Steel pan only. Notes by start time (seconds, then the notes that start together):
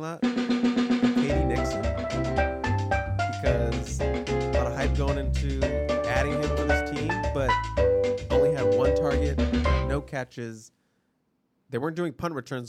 1.58 E5
1.65 E5
1.73 E5
1.80 E5
1.86 E5
1.95 E5
2.04 E5
2.10 E5
2.16 E5
2.25 E5
2.38 G5
2.64 A5
2.91 G5
3.19 F5
5.89 D5
5.97 D5
6.05 D5
6.12 D5
6.21 D5
6.28 D5
6.35 D5
6.42 D5
6.50 D5
6.58 D5
6.69 F#5
7.09 A5
7.49 B5
9.66 C6